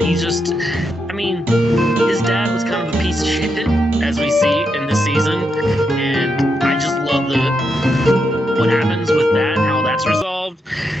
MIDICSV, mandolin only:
0, 0, Header, 1, 2, 480
1, 0, Start_track
1, 0, Time_signature, 6, 3, 24, 8
1, 0, Key_signature, -3, "major"
1, 0, Tempo, 490998
1, 4311, Key_signature, -4, "major"
1, 9989, End_track
2, 0, Start_track
2, 0, Title_t, "Mandolin"
2, 0, Program_c, 0, 25
2, 33, Note_on_c, 0, 68, 66
2, 696, Note_off_c, 0, 68, 0
2, 1474, Note_on_c, 0, 70, 90
2, 1686, Note_off_c, 0, 70, 0
2, 1732, Note_on_c, 0, 72, 89
2, 1927, Note_off_c, 0, 72, 0
2, 1945, Note_on_c, 0, 70, 81
2, 2087, Note_off_c, 0, 70, 0
2, 2100, Note_on_c, 0, 67, 53
2, 2159, Note_off_c, 0, 67, 0
2, 2191, Note_on_c, 0, 65, 90
2, 2621, Note_off_c, 0, 65, 0
2, 2661, Note_on_c, 0, 68, 92
2, 2881, Note_off_c, 0, 68, 0
2, 2885, Note_on_c, 0, 67, 74
2, 2938, Note_off_c, 0, 67, 0
2, 2950, Note_on_c, 0, 67, 55
2, 3013, Note_off_c, 0, 67, 0
2, 3024, Note_on_c, 0, 67, 52
2, 3093, Note_off_c, 0, 67, 0
2, 3105, Note_on_c, 0, 67, 39
2, 3165, Note_off_c, 0, 67, 0
2, 3177, Note_on_c, 0, 67, 49
2, 3233, Note_off_c, 0, 67, 0
2, 3245, Note_on_c, 0, 67, 37
2, 3311, Note_off_c, 0, 67, 0
2, 3320, Note_on_c, 0, 67, 39
2, 3385, Note_off_c, 0, 67, 0
2, 3405, Note_on_c, 0, 67, 47
2, 3452, Note_off_c, 0, 67, 0
2, 3463, Note_on_c, 0, 67, 50
2, 3529, Note_off_c, 0, 67, 0
2, 3540, Note_on_c, 0, 67, 39
2, 3592, Note_off_c, 0, 67, 0
2, 3604, Note_on_c, 0, 67, 61
2, 3673, Note_off_c, 0, 67, 0
2, 3685, Note_on_c, 0, 67, 51
2, 3755, Note_off_c, 0, 67, 0
2, 4076, Note_on_c, 0, 74, 89
2, 4296, Note_off_c, 0, 74, 0
2, 4320, Note_on_c, 0, 72, 77
2, 4553, Note_off_c, 0, 72, 0
2, 4557, Note_on_c, 0, 75, 84
2, 4780, Note_off_c, 0, 75, 0
2, 4798, Note_on_c, 0, 72, 89
2, 5018, Note_off_c, 0, 72, 0
2, 5033, Note_on_c, 0, 70, 90
2, 5101, Note_off_c, 0, 70, 0
2, 5113, Note_on_c, 0, 70, 63
2, 5183, Note_off_c, 0, 70, 0
2, 5196, Note_on_c, 0, 70, 62
2, 5263, Note_off_c, 0, 70, 0
2, 5274, Note_on_c, 0, 70, 44
2, 5338, Note_off_c, 0, 70, 0
2, 5362, Note_on_c, 0, 70, 42
2, 5418, Note_off_c, 0, 70, 0
2, 5430, Note_on_c, 0, 70, 48
2, 5478, Note_off_c, 0, 70, 0
2, 5490, Note_on_c, 0, 70, 61
2, 5539, Note_off_c, 0, 70, 0
2, 5550, Note_on_c, 0, 70, 63
2, 5619, Note_off_c, 0, 70, 0
2, 5646, Note_on_c, 0, 70, 72
2, 5704, Note_off_c, 0, 70, 0
2, 5765, Note_on_c, 0, 68, 99
2, 5997, Note_off_c, 0, 68, 0
2, 6001, Note_on_c, 0, 67, 89
2, 6437, Note_off_c, 0, 67, 0
2, 6458, Note_on_c, 0, 65, 106
2, 6913, Note_off_c, 0, 65, 0
2, 6929, Note_on_c, 0, 73, 94
2, 6996, Note_off_c, 0, 73, 0
2, 7164, Note_on_c, 0, 72, 104
2, 7407, Note_off_c, 0, 72, 0
2, 7418, Note_on_c, 0, 76, 105
2, 7645, Note_off_c, 0, 76, 0
2, 7649, Note_on_c, 0, 72, 99
2, 7871, Note_off_c, 0, 72, 0
2, 7875, Note_on_c, 0, 70, 98
2, 7961, Note_off_c, 0, 70, 0
2, 7973, Note_on_c, 0, 70, 70
2, 8034, Note_off_c, 0, 70, 0
2, 8045, Note_on_c, 0, 70, 52
2, 8109, Note_off_c, 0, 70, 0
2, 8120, Note_on_c, 0, 70, 46
2, 8176, Note_off_c, 0, 70, 0
2, 8187, Note_on_c, 0, 70, 43
2, 8271, Note_off_c, 0, 70, 0
2, 8283, Note_on_c, 0, 70, 54
2, 8350, Note_off_c, 0, 70, 0
2, 8362, Note_on_c, 0, 70, 71
2, 8429, Note_off_c, 0, 70, 0
2, 8441, Note_on_c, 0, 70, 58
2, 8500, Note_off_c, 0, 70, 0
2, 8512, Note_on_c, 0, 70, 73
2, 8580, Note_off_c, 0, 70, 0
2, 8618, Note_on_c, 0, 68, 90
2, 8871, Note_on_c, 0, 70, 96
2, 8880, Note_off_c, 0, 68, 0
2, 9314, Note_off_c, 0, 70, 0
2, 9347, Note_on_c, 0, 72, 103
2, 9804, Note_off_c, 0, 72, 0
2, 9834, Note_on_c, 0, 75, 105
2, 9989, Note_off_c, 0, 75, 0
2, 9989, End_track
0, 0, End_of_file